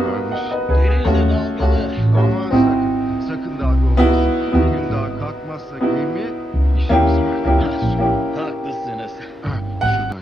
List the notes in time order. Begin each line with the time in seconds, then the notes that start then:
Already playing: A#3 B3 D#4 F#4
0.32 D#5 F#5
0.51 B4 D#5
0.69 C#2 G#4 B4
0.88 G#4
1.05 D#2 A3 C#4 F4 F#4
1.60 C#2 A3 C#4 F4 F#4
1.79 muted fingered electric bass stroke
1.97 A1
2.14 A3 C#4 F4 F#4
2.51 G#1 C4 D#4 E4 F#4
3.62 C2
3.97 C#2 B3 D#4 E4 F#4
4.52 D#2 B3 D#4 E4 F#4
4.72 muted fingered electric bass stroke
4.90 G#1
5.81 B3 D#4 E4 F#4
6.54 C#2
6.89 D#2 A#3 C#4 E4 G4
7.44 C#2 A#3 C#4 E4 G4
7.63 muted fingered electric bass stroke
7.82 A#1
7.98 A#3 C#4 E4 G4
9.46 G1
9.81 G#1 F#5